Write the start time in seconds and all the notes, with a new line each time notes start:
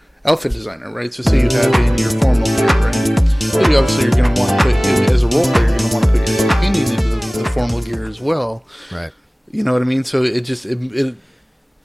1.26 C2 C4 D4 E4 G4 B4 E5, kick, closed hi-hat, shaker
1.39 shaker
1.50 C3, open hi-hat
1.62 C3 C4 D4 E4 G4 B4, closed hi-hat, shaker
1.74 C2, kick, clap, closed hi-hat, shaker
1.86 C4 D4 E4 G4 B4, shaker
1.98 A2 C#4 A4 G5, open hi-hat
2.10 A2, closed hi-hat, shaker
2.21 A1 A3 C#4 E4 G4 A4, kick, closed hi-hat, shaker
2.34 shaker
2.45 A2, open hi-hat
2.57 A2 A3 C#4 E4 G4 A4, closed hi-hat, shaker
2.69 A1 G3 G4, kick, clap, closed hi-hat, shaker
2.82 shaker
2.93 A2 A3 C#4 E4 G4 A4, open hi-hat
3.05 A2, closed hi-hat, shaker
3.17 A1 D4 C5 F6, kick, closed hi-hat, shaker
3.29 muted fingered electric bass stroke, shaker
3.41 A2, open hi-hat
3.53 A2 E3 A3 C4 D4 E4 F4 A4, closed hi-hat, shaker
3.64 A1, kick, clap, closed hi-hat, shaker
3.77 A3 C4 D4 F4 A4, shaker
3.88 A2, open hi-hat
4.00 A2, closed hi-hat, shaker
4.12 G1 A3 B3 D4 F4 G4 B4 A5, kick, closed hi-hat, shaker
4.24 muted fingered electric bass stroke, clap, shaker
4.36 G2, open hi-hat
4.48 G2 A3 B3 D4 F4 G4, closed hi-hat, shaker
4.60 G1, kick, clap, closed hi-hat, shaker
4.72 A3 A4, shaker
4.83 G2 A3 B3 D4 F4 G4, open hi-hat
4.96 G2, closed hi-hat, shaker
5.07 C2 E4 D5 B5, kick, closed hi-hat, tambourine, shaker
5.20 tambourine, shaker
5.31 C3, open hi-hat
5.43 C3 C4 D4 E4 G4 B4, closed hi-hat, tambourine, shaker
5.55 C2, kick, clap, closed hi-hat, tambourine, shaker
5.67 C4 D4 E4 G4 B4, tambourine, shaker
5.79 A2 G4 C#5 A5, open hi-hat
5.91 A2, closed hi-hat, tambourine, shaker
6.02 A1 A3 C#4 E4 G4 A4, kick, closed hi-hat, tambourine, shaker
6.15 muted fingered electric bass stroke, tambourine, shaker
6.27 A2, open hi-hat
6.38 A2 A3 C#4 E4 G4 A4, closed hi-hat, tambourine, shaker
6.50 A1 G3 G4, kick, clap, closed hi-hat, tambourine, shaker
6.63 tambourine, shaker
6.74 A2 A3 C#4 E4 G4 A4, open hi-hat
6.86 A2, closed hi-hat, tambourine, shaker
6.98 A1 A3 F4 A4 D5 C6, kick, closed hi-hat, tambourine, shaker
7.10 muted fingered electric bass stroke, tambourine, shaker
7.22 A2, open hi-hat
7.33 A2 A3 C4 D4 F4 A4, closed hi-hat, tambourine, shaker
7.45 A1, kick, clap, closed hi-hat, tambourine, shaker
7.58 A3 C4 D4 F4 A4, tambourine, shaker
7.69 A2, kick, open hi-hat
7.82 A2, closed hi-hat, tambourine, shaker
7.93 G1 A3 B3 D4 F4 G4 B4 A5, kick, closed hi-hat, tambourine, shaker
8.05 clap, closed hi-hat, tambourine, shaker
8.17 G2 A3 B3 D4 F4 B4, open hi-hat
8.29 G2 A3 B3 D4 F4 G4, closed hi-hat, tambourine, shaker
8.40 kick, clap, closed hi-hat, shaker
8.52 tambourine, shaker
8.65 G2, open hi-hat
8.76 G2 A3 B3 D4 F4 G4, closed hi-hat, tambourine, shaker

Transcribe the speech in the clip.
outfit designer, right? So say Mm-hmm. you have in your formal gear, right? Well, you obviously you're going to want to put as a role player, you're going to want to put your companion into the, the formal gear as well. Right. You know what I mean? So it just it, it